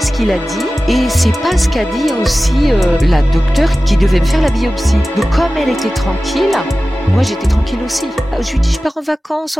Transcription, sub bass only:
\new Staff \with { instrumentName = "Sub bass" } { \clef bass \time 4/4 \key fis \minor \tempo 4 = 81 r4. e,16 r16 b,,16 r8. d,,16 gis,,16 e,,8 | fis,,2 r8 cis,16 r16 a,,16 r8. | r4. fis,16 r16 cis,16 r4 r16 a,,16 r16 | }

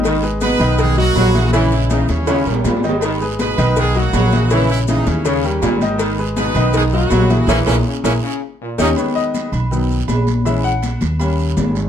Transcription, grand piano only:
<<
  \new Staff \with { instrumentName = "Grand piano" } { \time 4/4 \key gis \minor \tempo 4 = 161 <dis dis' dis''>8 <gis gis' b'>8 <gis gis' b'>8 <dis dis' dis''>4 <fis fis' dis''>4 <e e' gis'>8 | <cis cis' cis''>4 <e e' gis'>4 <cis cis' cis''>8 <g g' ais'>4 <dis dis' dis''>8~ | <dis dis' dis''>8 <gis gis' b'>8 <gis gis' b'>8 <dis dis' dis''>4 <fis fis' dis''>4 <e e' gis'>8 | <cis cis' cis''>4 <e e' gis'>4 <cis cis' cis''>8 <g g' ais'>4 <dis dis' dis''>8~ |
<dis dis' dis''>8 <gis gis' b'>8 <gis gis' b'>8 <dis dis' dis''>4 <fis fis' dis''>4 <e e' gis'>8 | <e' gis' ais'>8 <e' gis' ais'>8 r8 <e' gis' ais'>8 r4. <cis' dis' g'>8 | cis''8 dis''4 r2 r8 | e''8 fis''4 r2 r8 | }
  \new Staff \with { instrumentName = "Grand piano" } { \clef bass \time 4/4 \key gis \minor r1 | r1 | r1 | r1 |
r1 | r1 | <dis gis b>4. r8 <dis fis b>8 r4. | <e gis cis'>8 r4. <g ais cis'>4. r8 | }
>>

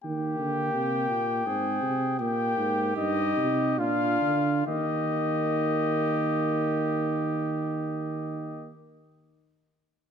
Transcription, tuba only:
\new Staff \with { instrumentName = "Tuba" } { \clef bass \time 3/4 \key ees \major \tempo 4 = 66 ees8 d8 c8 bes,8 aes,8 c8 | bes,8 aes,8 g,8 c8 bes,8 d8 | ees2.~ | ees2. | }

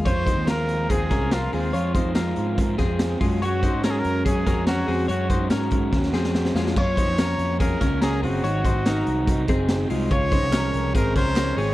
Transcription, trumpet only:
\new Staff \with { instrumentName = "Trumpet" } { \time 4/4 \key ges \lydian \tempo 4 = 143 c''4 bes'4 aes'4 f'8 f'8~ | f'4 r2. | ges'4 \tuplet 3/2 { bes'16 aes'16 bes'4 } aes'4 ges'4 | ges'4 r2. |
des''2 bes'4 aes'8 ges'8~ | ges'2~ ges'8 r4. | des''2 bes'8 c''4 des''8 | }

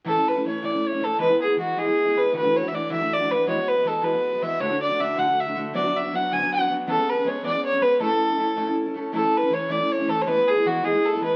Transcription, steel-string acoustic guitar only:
\new Staff \with { instrumentName = "Steel-string acoustic guitar" } { \time 6/8 \key a \major \tempo 4. = 106 <a, e a cis' e'>16 <a cis' e'>8 <a cis' e'>16 <e a cis' e'>8 <a, e a cis' e'>16 <a cis' e'>8 <a cis' e'>16 <e a cis' e'>8 | <e gis b e'>16 <gis b e'>8 <gis b e'>16 <e gis b e'>8 <e gis b e'>16 <gis b e'>8 <gis b e'>16 <e gis b e'>8 | <d, a, e a d' fis'>16 <e a d' fis'>8 <e a d' fis'>16 <e a d' fis'>8 <d, a, e a d' fis'>16 <e a d' fis'>8 <e a d' fis'>16 <e a d' fis'>8 | <e gis b fis'>16 <gis b fis'>8 <gis b fis'>16 <e gis b fis'>8 <e gis b fis'>16 <gis b fis'>8 <gis b fis'>16 <e gis b fis'>8 |
<d, a, d a d' fis'>16 <d a d' fis'>8 <d a d' fis'>16 <d a d' fis'>8 <d, a, d a d' fis'>16 <d a fis'>8 <d a d' fis'>16 <d a d' fis'>8 | <d, d fis b d' fis'>16 <fis b d' fis'>8 <fis b d' fis'>16 <fis b d' fis'>8 <d, d fis b d' fis'>16 <fis b d' fis'>8 <fis b d' fis'>16 <fis b d' fis'>8 | <e gis b cis' gis'>16 <b cis' gis'>8 <b cis' gis'>16 <gis b cis' gis'>8 <e gis b cis' gis'>16 <b cis' gis'>8 <b cis' gis'>16 <gis b cis' gis'>8 | <a, a cis' e' a'>16 <cis' e' a'>8 <cis' e'>16 <a cis' e' a'>8 <a, a cis' e' a'>16 <cis' e' a'>8 <cis' e' a'>16 <a cis' e' a'>8 |
<a, e a cis' e'>16 <a cis' e'>8 <a cis' e'>16 <e a cis' e'>8 <a, e a cis' e'>16 <a cis' e'>8 <a cis' e'>16 <e a cis' e'>8 | <e gis b e'>16 <gis b e'>8 <gis b e'>16 <e gis b e'>8 <e gis b e'>16 <gis b e'>8 <gis b e'>16 <e gis b e'>8 | }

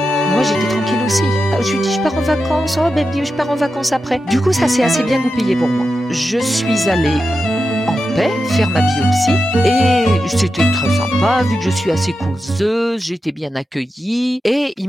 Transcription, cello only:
\new Staff \with { instrumentName = "Cello" } { \clef bass \time 2/4 \key b \minor \tempo 4 = 114 d4 a,4 | g,4 g4 | e,4 fis,4 | b,4. r8 |
\key a \dorian g,8 b,8 e16 ees16 c8 | b,4. r8 | a,4 e,4 | a,2 |
\key fis \phrygian g,8 g,8 g,8 g,8 | fis,8 fis,8 fis,8 fis,8 | g,8 g,8 g,8 g,8 | fis,8 fis,8 fis,8 fis,8 | }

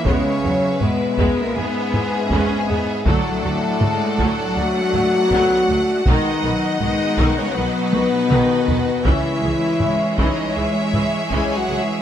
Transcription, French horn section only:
\new Staff \with { instrumentName = "French horn section" } { \time 4/4 \key cis \minor \tempo 4 = 80 cis'4 b8. ais16 gis2 | a2 fis'2 | dis'4 dis'8. cis'16 b2 | e'4. dis'8 e'4 \tuplet 3/2 { gis'8 fis'8 e'8 } | }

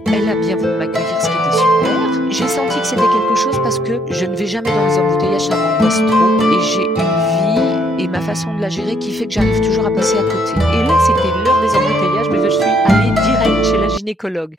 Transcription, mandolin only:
\new Staff \with { instrumentName = "Mandolin" } { \time 4/4 \key a \minor \tempo 4 = 103 a'4. e''8 d''8 c''8 b'4 | a'8 b'8 c''4. r4. | a'4. e''8 d''8 c''8 d''4 | e''4 b'4. r4. |
a'4 a'8 e''8 d''8 c''8 b'8 c''8 | d''4. g''8 f''8 e''8 d''4 | }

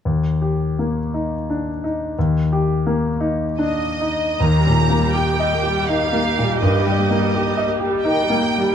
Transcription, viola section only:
\new Staff \with { instrumentName = "Viola section" } { \clef bass \time 3/4 \key ees \major \tempo 4 = 83 << { r2. | r2. | g'2.~ | g'2. | } \\ { r2. | r2. | ees16 g16 bes16 g16 ees16 g16 bes16 g16 ees16 g16 bes16 g16 | ees16 g16 bes16 g16 ees16 g16 bes16 g16 ees16 g16 bes16 g16 | } >> }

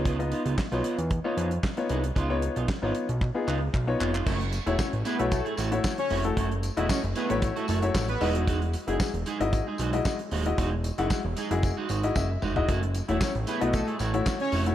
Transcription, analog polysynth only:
\new Staff \with { instrumentName = "Analog polysynth" } { \time 4/4 \key fis \dorian \tempo 4 = 114 r1 | r1 | r8. <e' e''>16 <cis' cis''>16 r16 <b b'>8 <a a'>8 r8. <cis' cis''>8 r16 | r8. <e' e''>16 <cis' cis''>16 r16 <b b'>8 r16 <a a'>16 <a a'>16 r8 <b b'>8 r16 |
r1 | r1 | r8. <e' e''>16 <cis' cis''>16 r16 <b b'>8 <a a'>8 r8. <cis' cis''>8 r16 | }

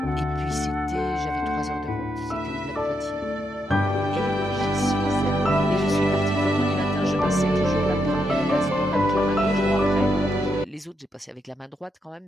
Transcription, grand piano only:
\new Staff \with { instrumentName = "Grand piano" } { \time 4/4 \key g \major \tempo 4 = 68 << { r2 r8 <e'' e'''>8 <d'' a'' d'''>4 | <g'' d''' g'''>2 <e'' b'' e'''>2 | <d'' a'' d'''>4~ <d'' a'' d'''>16 <e'' e'''>16 <d'' d'''>16 c'''16 <b' b''>16 <d'' d'''>16 <e'' e'''>8 <d'' b'' d'''>4 | } \\ { d,8 a8 a'8 a8 a,8 a8 a'8 a8 | g,16 g'16 b'16 g'16 d'16 b16 d'16 b'16 d16 g'16 b'16 g'16 d'16 b16 d'16 b'16 | fis,16 a'16 c''16 a'16 d'16 c'16 d'16 c''16 g,16 g'16 b'16 g'16 d'16 b16 d'16 b'16 | } >> }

